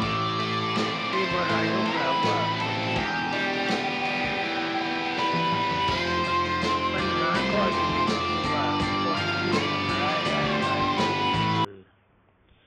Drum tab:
CC |----------------|----------------|x---------------|----------------|
RD |x-x-x-x-x-x-x-x-|x-x-x-x---------|----------------|----------------|
HH |----------------|----------------|--x-x-x-x-x-x-x-|x-x-x-x-x-x-x-x-|
SD |----o-------o---|----o-------o---|-o-oo-------oo--|----o--o----o--o|
T1 |----------------|-------------o--|----------------|----------------|
T2 |----------------|--------------o-|----------------|----------------|
FT |----------------|---------------o|----------------|----------------|
BD |o------o--------|o------o--------|o-----o--o-o--o-|o-----o--o-o--o-|